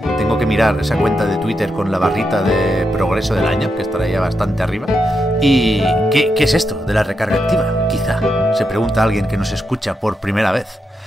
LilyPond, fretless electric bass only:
\new Staff \with { instrumentName = "Fretless electric bass" } { \clef bass \time 4/4 \key a \dorian \tempo 4 = 99 d,4~ d,16 d,8 a,,16 r2 | a,,4~ a,,16 a,,8 a,16 r8 a,,4~ a,,16 r16 | a,,4~ a,,16 a,,8 a,16 r8 a,,16 r8 a,,16 r8 | a,,4~ a,,16 a,,8 a,16 r8 a,,4~ a,,16 r16 | }